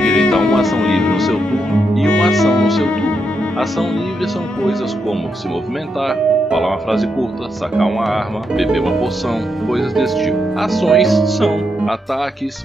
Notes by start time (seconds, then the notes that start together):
Already playing: C#3 B3
0.00 F#4
0.15 G#3
0.31 B3 E4
0.48 G#3
0.65 F#2 D#4
0.84 A3
0.99 C#3
1.17 A3
1.35 C#4
1.51 A3
1.69 G#2
1.87 G#3
2.04 E3 F#4
2.21 G#3
2.39 B3 E4
2.58 G#3
2.76 F#2 D#4
2.96 A3
3.15 C#3 C#4
3.26 D#4
3.35 A3 C#4
3.41 D#4
3.50 C#4
3.56 C#4 D#4
3.66 C#4
3.77 A3
3.98 B2 B3
4.20 G#3
4.40 B3
4.62 G#3
4.83 E4
5.04 G#3
5.25 B2
5.45 F#4
5.67 F#3
5.87 F#4
6.08 D#4 F#4 D#5
6.30 F#4
6.51 E2 G#4 E5
6.91 G#3 E4 B4
7.33 B3
7.72 G#3 E4 C#5
8.12 B2
8.50 B3 D#4 B4
8.69 C#4 A4
8.85 F#2 D#4 B4
9.23 D#3
9.60 A3
9.79 B3 G#4
9.95 D#3 D#4 A4
10.32 F#3
10.68 A3 D#4 B4
10.87 F#4 D#5
11.04 G#2 E4 C#5
11.42 E3 B3 G#4
11.79 G#3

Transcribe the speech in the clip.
direito a uma ação livre no seu turno e uma ação no seu turno. Ação livre são coisas como se movimentar, falar uma frase curta, sacar uma arma, beber uma poção, coisas desse tipo. Ações são ataques,